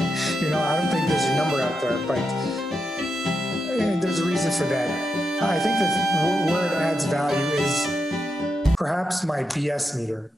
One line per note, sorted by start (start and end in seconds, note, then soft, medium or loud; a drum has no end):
0.00 0.26 C3 medium
0.00 0.26 G3 medium
0.00 0.26 C4 medium
0.00 0.26 E4 medium
0.00 0.26 G4 medium
0.00 0.24 C5 medium
0.00 0.54 E5 medium
0.26 0.52 C4 soft
0.26 0.53 E4 soft
0.26 0.54 G4 soft
0.26 0.53 C5 soft
0.53 0.80 C4 medium
0.53 0.81 E4 medium
0.53 0.80 G4 medium
0.53 0.79 C5 medium
0.53 0.95 G5 medium
0.80 1.07 C4 soft
0.80 1.08 E4 soft
0.80 1.08 G4 soft
0.80 1.08 C5 soft
0.93 1.07 A5 medium
1.07 1.34 C3 medium
1.07 1.35 G3 medium
1.07 1.35 C4 medium
1.07 1.35 E4 medium
1.07 1.34 G4 medium
1.07 1.33 C5 medium
1.07 1.50 G5 medium
1.34 1.60 C4 soft
1.34 1.62 E4 soft
1.34 1.62 G4 soft
1.34 1.61 C5 soft
1.49 1.64 E5 medium
1.62 1.89 C4 soft
1.62 1.89 E4 medium
1.62 1.89 G4 medium
1.62 2.04 C5 medium
1.62 1.87 C5 medium
1.88 2.15 C4 soft
1.88 2.16 E4 soft
1.88 2.16 G4 soft
1.88 2.16 C5 soft
2.03 2.59 A#4 medium
2.15 2.43 C3 medium
2.15 2.43 G3 medium
2.15 2.43 C4 medium
2.15 2.44 E4 medium
2.15 2.44 G4 medium
2.15 2.42 C5 medium
2.44 2.70 C4 soft
2.44 2.71 E4 soft
2.44 2.71 G4 soft
2.44 2.70 C5 soft
2.58 2.73 C5 medium
2.71 2.98 C4 medium
2.71 2.98 E4 medium
2.71 2.97 G4 medium
2.71 2.96 C5 medium
2.71 3.00 D5 medium
2.97 3.25 C4 soft
2.97 3.25 E4 soft
2.97 3.25 G4 soft
2.97 3.24 C5 soft
2.97 3.79 E5 medium
3.25 3.52 C3 medium
3.25 3.52 G3 medium
3.25 3.52 C4 medium
3.25 3.52 E4 medium
3.25 3.51 G4 medium
3.25 3.50 C5 medium
3.51 3.77 C4 soft
3.51 3.78 E4 soft
3.51 3.79 G4 soft
3.51 3.78 C5 soft
3.78 4.06 C4 medium
3.78 4.06 E4 medium
3.78 4.06 G4 medium
3.78 4.04 C5 medium
4.05 4.33 C4 soft
4.05 4.34 E4 soft
4.05 4.33 G4 soft
4.05 4.33 C5 soft
4.05 4.33 E5 medium
4.31 4.60 B3 medium
4.31 4.61 D4 medium
4.31 4.59 G4 medium
4.31 5.40 D5 medium
4.35 4.58 B4 medium
4.59 4.86 D4 soft
4.59 4.87 G4 soft
4.59 4.87 B4 soft
4.86 5.14 B3 medium
4.86 5.14 D4 medium
4.86 5.14 G4 medium
4.86 5.12 B4 medium
5.13 5.40 D4 soft
5.13 5.41 G4 soft
5.13 5.41 B4 medium
5.39 5.68 B3 medium
5.39 5.68 D4 medium
5.39 5.69 G4 medium
5.39 6.49 G5 loud
5.43 5.67 B4 medium
5.69 5.95 D4 soft
5.69 5.96 G4 soft
5.69 5.96 B4 soft
5.96 6.23 B3 medium
5.96 6.23 D4 medium
5.96 6.23 G4 medium
5.96 6.21 B4 medium
6.22 6.49 D4 soft
6.22 6.50 G4 soft
6.22 6.49 B4 medium
6.48 6.76 B3 medium
6.48 6.77 D4 medium
6.48 6.77 G4 medium
6.48 6.75 B4 medium
6.48 7.03 E5 medium
6.76 7.04 D4 soft
6.76 7.04 G4 soft
6.76 7.04 B4 soft
7.04 7.31 B3 medium
7.04 7.32 D4 medium
7.04 7.30 G4 medium
7.04 7.29 B4 medium
7.29 7.58 D4 soft
7.29 7.58 G4 soft
7.29 7.58 B4 soft
7.29 7.59 D5 medium
7.57 7.85 B3 medium
7.57 7.86 D4 medium
7.57 7.86 G4 medium
7.57 7.84 B4 medium
7.57 7.86 E5 medium
7.85 8.11 D4 soft
7.85 8.11 G4 soft
7.85 8.12 B4 soft
7.85 8.39 D5 medium
8.11 8.39 B3 soft
8.11 8.39 D4 soft
8.11 8.39 G4 medium
8.11 8.38 B4 medium
8.39 8.66 D4 soft
8.39 8.66 G4 soft
8.39 8.66 B4 soft
8.64 8.75 C2 medium
8.64 8.75 C3 medium
8.64 8.75 E3 medium
8.64 8.75 G3 medium
8.64 8.75 C4 medium
8.64 8.75 E4 medium
8.64 8.75 C5 medium
8.64 kick medium
8.64 open hi-hat medium